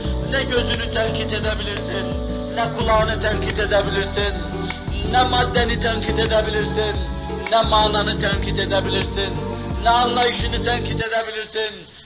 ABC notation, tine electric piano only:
X:1
M:4/4
L:1/16
Q:1/4=87
K:Edor
V:1 name="Tine electric piano"
[B,Acd]3 [B,Acd]3 [B,Acd] z3 [B,Acd] [B,Acd]2 [B,Acd]3 | [E,DFG]3 [E,DFG]3 [E,DFG] z3 [E,DFG] z2 [E,DFG]3 | [F,E^GA]3 [F,EGA]3 [F,EGA] z3 [F,EGA] z2 [F,EGA]3 | [G,=FA_B]3 [G,FAB]3 [G,FAB] z3 [G,FAB] z2 [G,FAB]3 |]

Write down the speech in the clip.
Ne gözünü tenkit edebilirsin, ne kulağını tenkit edebilirsin, ne maddeni tenkit edebilirsin, ne mananı tenkit edebilirsin, ne anlayışını tenkit edebilirsin,